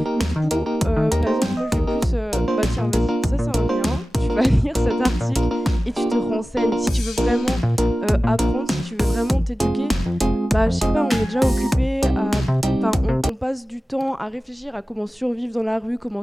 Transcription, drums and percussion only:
0.21 snare loud
0.21 closed hi-hat medium
0.51 closed hi-hat medium
0.81 kick medium
0.81 closed hi-hat medium
1.12 closed hi-hat medium
1.42 snare loud
1.42 closed hi-hat medium
1.72 kick medium
1.72 closed hi-hat medium
2.02 kick loud
2.02 closed hi-hat medium
2.33 closed hi-hat medium
2.63 snare loud
2.63 closed hi-hat medium
2.93 closed hi-hat medium
3.24 kick medium
3.24 closed hi-hat medium
3.54 closed hi-hat medium
3.84 snare loud
3.84 closed hi-hat medium
4.15 kick loud
4.15 closed hi-hat medium
4.45 kick loud
4.45 closed hi-hat medium
4.75 closed hi-hat medium
5.05 snare loud
5.05 closed hi-hat medium
5.36 closed hi-hat medium
5.66 kick loud
5.66 snare medium
6.87 kick loud
6.87 closed hi-hat medium
6.87 crash medium
7.18 closed hi-hat medium
7.48 snare loud
7.48 closed hi-hat medium
7.78 closed hi-hat medium
8.09 kick medium
8.09 closed hi-hat medium
8.39 closed hi-hat medium
8.69 snare loud
8.69 closed hi-hat medium
8.99 kick loud
8.99 open hi-hat medium
9.30 kick loud
9.30 closed hi-hat medium
9.60 closed hi-hat medium
9.90 snare loud
9.90 closed hi-hat medium
10.20 closed hi-hat medium
10.51 kick medium
10.51 closed hi-hat medium
10.81 closed hi-hat medium
11.11 snare loud
11.11 clap medium
11.11 closed hi-hat medium
11.42 kick loud
11.42 open hi-hat medium
11.72 kick loud
11.72 closed hi-hat medium
12.03 closed hi-hat medium
12.33 snare loud
12.33 closed hi-hat medium
12.63 closed hi-hat medium
12.93 kick medium
12.93 closed hi-hat medium
13.24 closed hi-hat medium

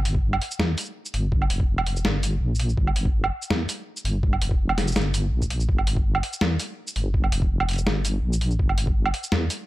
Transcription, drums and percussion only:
0.05 closed hi-hat medium
0.15 kick loud
0.33 low woodblock medium
0.42 closed hi-hat medium
0.51 shaker medium
0.60 snare loud
0.78 closed hi-hat medium
0.78 shaker medium
0.80 shaker medium
0.82 shaker soft
0.85 shaker soft
1.05 shaker medium
1.14 closed hi-hat medium
1.32 kick loud
1.42 low woodblock soft
1.50 closed hi-hat medium
1.60 kick loud
1.78 low woodblock medium
1.86 closed hi-hat medium
1.96 shaker medium
2.05 snare loud
2.23 closed hi-hat medium
2.23 shaker medium
2.55 shaker medium
2.59 closed hi-hat medium
2.69 shaker soft
2.77 kick loud
2.87 low woodblock soft
2.96 closed hi-hat medium
3.05 kick loud
3.24 low woodblock medium
3.42 shaker medium
3.50 snare loud
3.69 closed hi-hat medium
3.69 shaker medium
3.97 shaker medium
4.05 closed hi-hat medium
4.23 kick loud
4.33 low woodblock soft
4.42 closed hi-hat medium
4.51 kick loud
4.69 low woodblock medium
4.78 snare medium
4.78 closed hi-hat medium
4.87 shaker medium
4.92 shaker soft
4.96 snare loud
4.96 closed hi-hat soft
5.01 shaker soft
5.14 closed hi-hat medium
5.14 shaker medium
5.42 kick medium
5.42 shaker medium
5.50 closed hi-hat medium
5.60 shaker soft
5.69 kick loud
5.78 low woodblock soft
5.87 closed hi-hat medium
5.97 kick loud
6.15 low woodblock medium
6.23 closed hi-hat medium
6.33 shaker medium
6.41 snare loud
6.60 closed hi-hat medium
6.60 shaker medium
6.87 shaker medium
6.96 closed hi-hat medium
7.14 kick loud
7.24 low woodblock soft
7.32 closed hi-hat medium
7.42 kick loud
7.60 low woodblock medium
7.69 closed hi-hat medium
7.71 closed hi-hat soft
7.73 closed hi-hat soft
7.76 closed hi-hat soft
7.76 shaker medium
7.87 snare loud
8.05 closed hi-hat medium
8.05 shaker medium
8.33 shaker medium
8.41 closed hi-hat medium
8.51 shaker soft
8.59 kick loud
8.69 low woodblock soft
8.78 closed hi-hat medium
8.87 kick loud
9.06 low woodblock medium
9.14 closed hi-hat medium
9.23 shaker medium
9.32 snare loud
9.50 closed hi-hat medium
9.50 shaker medium

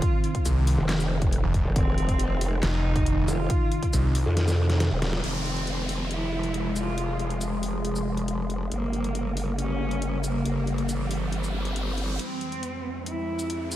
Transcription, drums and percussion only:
0.02 kick loud
0.02 closed hi-hat medium
0.24 closed hi-hat medium
0.35 kick medium
0.35 closed hi-hat medium
0.46 closed hi-hat medium
0.46 shaker medium
0.67 open hi-hat loud
0.89 snare loud
0.89 clap medium
0.89 closed hi-hat medium
1.00 shaker medium
1.22 kick loud
1.22 closed hi-hat medium
1.33 closed hi-hat medium
1.54 kick medium
1.54 closed hi-hat medium
1.76 kick loud
1.76 closed hi-hat medium
1.98 closed hi-hat medium
2.09 kick medium
2.09 closed hi-hat medium
2.19 closed hi-hat medium
2.41 open hi-hat loud
2.63 snare loud
2.63 clap medium
2.63 closed hi-hat medium
2.96 kick loud
2.96 closed hi-hat medium
3.06 closed hi-hat medium
3.28 closed hi-hat medium
3.28 shaker medium
3.50 kick loud
3.50 closed hi-hat medium
3.72 closed hi-hat medium
3.83 kick medium
3.83 closed hi-hat medium
3.93 closed hi-hat medium
3.93 shaker medium
4.15 open hi-hat loud
4.37 snare medium
4.37 closed hi-hat medium
4.48 snare medium
4.48 shaker medium
4.70 snare medium
4.70 closed hi-hat medium
4.80 snare medium
4.80 closed hi-hat medium
5.02 snare loud
5.02 closed hi-hat medium
5.13 snare loud
5.24 closed hi-hat medium
5.46 closed hi-hat soft
5.57 closed hi-hat soft
5.67 closed hi-hat medium
5.89 open hi-hat medium
6.11 closed hi-hat medium
6.43 closed hi-hat soft
6.54 closed hi-hat medium
6.76 closed hi-hat medium
6.76 shaker medium
6.98 closed hi-hat medium
7.19 closed hi-hat soft
7.30 closed hi-hat soft
7.41 closed hi-hat medium
7.41 shaker medium
7.63 open hi-hat medium
7.85 closed hi-hat medium
7.96 shaker soft
8.17 closed hi-hat soft
8.28 closed hi-hat medium
8.50 closed hi-hat medium
8.72 closed hi-hat medium
8.93 closed hi-hat soft
9.04 closed hi-hat soft
9.15 closed hi-hat medium
9.37 open hi-hat medium
9.59 closed hi-hat medium
9.91 closed hi-hat soft
10.02 closed hi-hat medium
10.24 closed hi-hat medium
10.24 shaker medium
10.45 closed hi-hat medium
10.67 closed hi-hat soft
10.78 closed hi-hat soft
10.89 closed hi-hat medium
10.89 shaker medium
11.11 open hi-hat medium
11.32 closed hi-hat medium
11.43 shaker medium
11.65 closed hi-hat soft
11.76 closed hi-hat medium
11.98 closed hi-hat soft
12.19 closed hi-hat medium
12.41 closed hi-hat medium
12.52 closed hi-hat medium
12.63 closed hi-hat medium
13.06 closed hi-hat medium
13.39 closed hi-hat soft
13.39 shaker medium
13.50 closed hi-hat medium
13.72 closed hi-hat medium
13.72 shaker medium

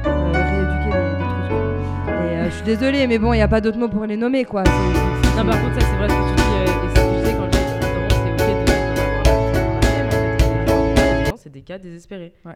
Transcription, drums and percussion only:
4.66 kick medium
4.66 crash medium
4.94 closed hi-hat medium
4.94 floor tom medium
5.24 kick medium
5.24 snare medium
5.24 clap medium
5.24 closed hi-hat medium
5.52 closed hi-hat medium
5.52 floor tom medium
5.81 kick medium
5.81 closed hi-hat medium
6.10 closed hi-hat medium
6.10 floor tom medium
6.38 kick loud
6.38 snare medium
6.38 clap medium
6.38 closed hi-hat medium
6.67 closed hi-hat medium
6.96 kick loud
6.96 closed hi-hat medium
7.25 closed hi-hat medium
7.25 floor tom medium
7.53 kick loud
7.53 snare medium
7.53 clap medium
7.53 closed hi-hat medium
7.67 closed hi-hat soft
7.82 closed hi-hat medium
7.82 floor tom medium
8.10 kick medium
8.10 closed hi-hat medium
8.39 closed hi-hat medium
8.39 floor tom medium
8.67 kick medium
8.67 snare medium
8.67 clap medium
8.67 closed hi-hat medium
8.96 closed hi-hat medium
9.25 kick loud
9.25 closed hi-hat medium
9.54 closed hi-hat medium
9.54 floor tom medium
9.83 kick medium
9.83 snare loud
9.83 clap medium
9.83 closed hi-hat medium
10.11 closed hi-hat medium
10.11 floor tom medium
10.39 kick loud
10.39 closed hi-hat medium
10.68 closed hi-hat medium
10.68 floor tom medium
10.97 kick medium
10.97 snare medium
10.97 clap medium
10.97 closed hi-hat medium
11.25 closed hi-hat medium

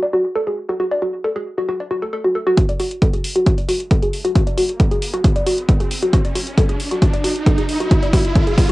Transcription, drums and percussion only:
2.58 kick loud
2.58 closed hi-hat loud
2.69 closed hi-hat medium
2.80 open hi-hat loud
2.91 closed hi-hat medium
3.02 kick loud
3.02 closed hi-hat medium
3.14 closed hi-hat medium
3.24 open hi-hat loud
3.36 closed hi-hat medium
3.46 kick loud
3.46 closed hi-hat loud
3.58 closed hi-hat medium
3.69 open hi-hat loud
3.80 closed hi-hat medium
3.91 kick loud
3.91 closed hi-hat medium
4.02 closed hi-hat medium
4.13 open hi-hat loud
4.25 closed hi-hat medium
4.35 kick loud
4.35 closed hi-hat loud
4.47 closed hi-hat medium
4.58 open hi-hat loud
4.69 closed hi-hat medium
4.80 kick loud
4.80 closed hi-hat medium
4.91 closed hi-hat medium
5.02 open hi-hat loud
5.14 closed hi-hat medium
5.24 kick loud
5.24 closed hi-hat loud
5.36 closed hi-hat medium
5.47 open hi-hat loud
5.58 closed hi-hat medium
5.69 kick loud
5.69 closed hi-hat loud
5.80 closed hi-hat medium
5.91 open hi-hat loud
6.03 closed hi-hat medium
6.13 kick loud
6.13 closed hi-hat loud
6.25 closed hi-hat medium
6.35 open hi-hat loud
6.47 closed hi-hat medium
6.58 kick loud
6.58 closed hi-hat medium
6.69 closed hi-hat medium
6.80 open hi-hat loud
6.91 closed hi-hat medium
7.02 kick loud
7.02 closed hi-hat loud
7.14 closed hi-hat medium
7.24 open hi-hat loud
7.36 closed hi-hat medium
7.46 kick loud
7.46 closed hi-hat medium
7.58 closed hi-hat medium
7.69 open hi-hat loud
7.80 closed hi-hat medium
7.91 kick loud
7.91 closed hi-hat medium
8.03 closed hi-hat medium
8.13 kick loud
8.13 open hi-hat loud
8.25 closed hi-hat medium
8.35 kick loud
8.35 closed hi-hat medium
8.47 closed hi-hat medium
8.58 kick loud
8.58 open hi-hat loud

